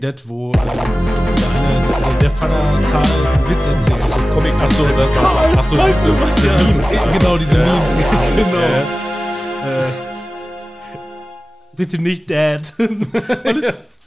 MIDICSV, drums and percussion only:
0, 0, Header, 1, 2, 480
1, 0, Start_track
1, 0, Key_signature, -4, "minor"
1, 0, Tempo, 416667
1, 620, Time_signature, 4, 2, 24, 8
1, 15575, End_track
2, 0, Start_track
2, 0, Title_t, "Drums"
2, 620, Note_on_c, 9, 36, 120
2, 735, Note_off_c, 9, 36, 0
2, 859, Note_on_c, 9, 42, 83
2, 975, Note_off_c, 9, 42, 0
2, 1339, Note_on_c, 9, 42, 80
2, 1455, Note_off_c, 9, 42, 0
2, 1580, Note_on_c, 9, 38, 114
2, 1695, Note_off_c, 9, 38, 0
2, 1701, Note_on_c, 9, 42, 36
2, 1816, Note_off_c, 9, 42, 0
2, 1820, Note_on_c, 9, 42, 85
2, 1935, Note_off_c, 9, 42, 0
2, 2299, Note_on_c, 9, 46, 100
2, 2415, Note_off_c, 9, 46, 0
2, 2539, Note_on_c, 9, 36, 127
2, 2654, Note_off_c, 9, 36, 0
2, 2779, Note_on_c, 9, 42, 86
2, 2894, Note_off_c, 9, 42, 0
2, 3259, Note_on_c, 9, 42, 80
2, 3374, Note_off_c, 9, 42, 0
2, 3499, Note_on_c, 9, 38, 123
2, 3614, Note_off_c, 9, 38, 0
2, 3620, Note_on_c, 9, 42, 38
2, 3735, Note_off_c, 9, 42, 0
2, 3739, Note_on_c, 9, 42, 84
2, 3854, Note_off_c, 9, 42, 0
2, 3860, Note_on_c, 9, 36, 66
2, 3976, Note_off_c, 9, 36, 0
2, 4219, Note_on_c, 9, 46, 98
2, 4334, Note_off_c, 9, 46, 0
2, 4459, Note_on_c, 9, 36, 127
2, 4575, Note_off_c, 9, 36, 0
2, 4699, Note_on_c, 9, 42, 86
2, 4815, Note_off_c, 9, 42, 0
2, 5179, Note_on_c, 9, 42, 79
2, 5294, Note_off_c, 9, 42, 0
2, 5419, Note_on_c, 9, 38, 124
2, 5534, Note_off_c, 9, 38, 0
2, 5540, Note_on_c, 9, 42, 37
2, 5656, Note_off_c, 9, 42, 0
2, 5659, Note_on_c, 9, 42, 81
2, 5774, Note_off_c, 9, 42, 0
2, 6140, Note_on_c, 9, 46, 93
2, 6255, Note_off_c, 9, 46, 0
2, 6379, Note_on_c, 9, 36, 127
2, 6495, Note_off_c, 9, 36, 0
2, 6620, Note_on_c, 9, 42, 80
2, 6735, Note_off_c, 9, 42, 0
2, 7100, Note_on_c, 9, 42, 76
2, 7215, Note_off_c, 9, 42, 0
2, 7339, Note_on_c, 9, 38, 123
2, 7454, Note_off_c, 9, 38, 0
2, 7461, Note_on_c, 9, 42, 36
2, 7576, Note_off_c, 9, 42, 0
2, 7580, Note_on_c, 9, 38, 65
2, 7580, Note_on_c, 9, 42, 78
2, 7695, Note_off_c, 9, 38, 0
2, 7695, Note_off_c, 9, 42, 0
2, 7701, Note_on_c, 9, 36, 65
2, 7816, Note_off_c, 9, 36, 0
2, 8059, Note_on_c, 9, 46, 87
2, 8175, Note_off_c, 9, 46, 0
2, 8300, Note_on_c, 9, 36, 120
2, 8300, Note_on_c, 9, 38, 84
2, 8415, Note_off_c, 9, 36, 0
2, 8415, Note_off_c, 9, 38, 0
2, 8661, Note_on_c, 9, 36, 110
2, 8661, Note_on_c, 9, 49, 87
2, 8776, Note_off_c, 9, 36, 0
2, 8776, Note_off_c, 9, 49, 0
2, 15575, End_track
0, 0, End_of_file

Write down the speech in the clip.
Dead, wo ähm, der eine, der, der Vater Karl einen Witz erzählt. Also so Comics. Ach so, das Karl, Ach so, diese, du was? diese Ja, also, Memes. äh, oder genau, diese Ja, ja. Memes, genau. Ja, ja. Äh, bitte nicht Dad. weil, es,